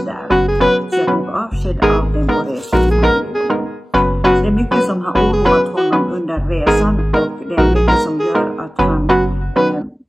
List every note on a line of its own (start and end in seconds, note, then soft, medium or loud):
0.30 0.67 F#1 medium
0.30 0.54 F#3 medium
0.30 0.54 B3 medium
0.30 0.54 C#4 medium
0.30 0.45 F#4 medium
0.30 0.54 B4 medium
0.48 0.59 G#4 medium
0.60 0.84 F#3 medium
0.60 0.84 B3 medium
0.60 0.84 C#4 medium
0.60 0.84 B4 loud
0.60 0.75 B4 medium
0.92 1.06 F#4 medium
1.07 1.29 F#3 medium
1.07 1.30 B3 medium
1.07 1.30 C#4 medium
1.07 1.30 B4 medium
1.52 1.75 F#1 medium
1.82 2.29 G#1 loud
1.82 2.05 G#3 loud
1.82 2.05 B3 medium
1.82 2.05 D#4 medium
1.82 1.97 G#4 loud
1.82 2.06 A#4 loud
2.29 2.51 G#3 medium
2.29 2.51 B3 medium
2.29 2.51 D#4 medium
2.29 2.51 A#4 medium
2.29 2.41 A#4 medium
2.73 3.09 A#1 loud
2.73 2.96 G#3 medium
2.73 2.96 B3 medium
2.73 2.96 D#4 medium
2.73 2.88 F#4 medium
2.73 2.96 A#4 medium
2.91 3.02 G#4 medium
3.03 3.26 G#3 medium
3.03 3.27 B3 medium
3.03 3.27 D#4 medium
3.03 3.27 A#4 loud
3.03 3.18 A#4 loud
3.35 3.48 G#4 medium
3.50 3.72 G#3 medium
3.50 3.72 B3 medium
3.50 3.72 D#4 medium
3.50 3.72 A#4 medium
3.94 4.64 F#1 loud
3.94 4.22 F#3 medium
3.94 4.22 B3 medium
3.94 4.22 C#4 medium
3.94 4.22 B4 loud
4.24 4.48 F#3 loud
4.24 4.48 B3 medium
4.24 4.48 C#4 medium
4.24 4.39 F#4 medium
4.24 4.48 B4 loud
4.71 4.93 F#3 medium
4.71 4.93 B3 medium
4.71 4.93 C#4 medium
4.71 4.93 B4 medium
4.71 4.84 B4 medium
5.15 5.51 F#1 loud
5.15 5.39 F#3 medium
5.15 5.39 B3 medium
5.15 5.39 C#4 medium
5.15 5.30 F#4 medium
5.15 5.39 B4 medium
5.33 5.44 G#4 medium
5.45 5.69 F#3 medium
5.45 5.69 B3 medium
5.45 5.69 C#4 medium
5.45 5.69 B4 loud
5.45 5.60 B4 medium
5.77 5.91 F#4 medium
5.92 6.14 F#3 medium
5.92 6.14 B3 medium
5.92 6.15 C#4 medium
5.92 6.15 B4 medium
6.36 6.60 F#1 medium
6.66 7.13 G#1 loud
6.66 6.90 G#3 loud
6.66 6.90 B3 medium
6.66 6.90 D#4 medium
6.66 6.82 G#4 loud
6.66 6.90 A#4 loud
7.13 7.35 G#3 medium
7.13 7.36 B3 medium
7.13 7.36 D#4 medium
7.13 7.36 A#4 medium
7.13 7.26 A#4 medium
7.57 7.94 A#1 loud
7.57 7.81 G#3 medium
7.57 7.81 B3 medium
7.57 7.81 D#4 medium
7.57 7.73 F#4 medium
7.57 7.81 A#4 medium
7.75 7.87 G#4 medium
7.88 8.11 G#3 medium
7.88 8.11 B3 medium
7.88 8.11 D#4 medium
7.88 8.12 A#4 loud
7.88 8.03 A#4 medium
8.20 8.33 G#4 medium
8.35 8.57 G#3 medium
8.35 8.57 B3 medium
8.35 8.57 D#4 medium
8.35 8.57 A#4 medium
8.79 9.49 F#1 loud
8.79 9.07 F#3 medium
8.79 9.07 B3 medium
8.79 9.07 C#4 medium
8.79 9.07 B4 medium
9.09 9.32 F#3 loud
9.09 9.33 B3 medium
9.09 9.33 C#4 medium
9.09 9.24 F#4 medium
9.09 9.33 B4 loud
9.56 9.78 F#3 medium
9.56 9.78 B3 medium
9.56 9.78 C#4 medium
9.56 9.78 B4 medium
9.56 9.68 B4 medium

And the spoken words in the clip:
där. Så jag tog avsked av dem och reste till Makedonien. Så det är mycket som har oroat honom under resan och det är mycket som gör att han eh,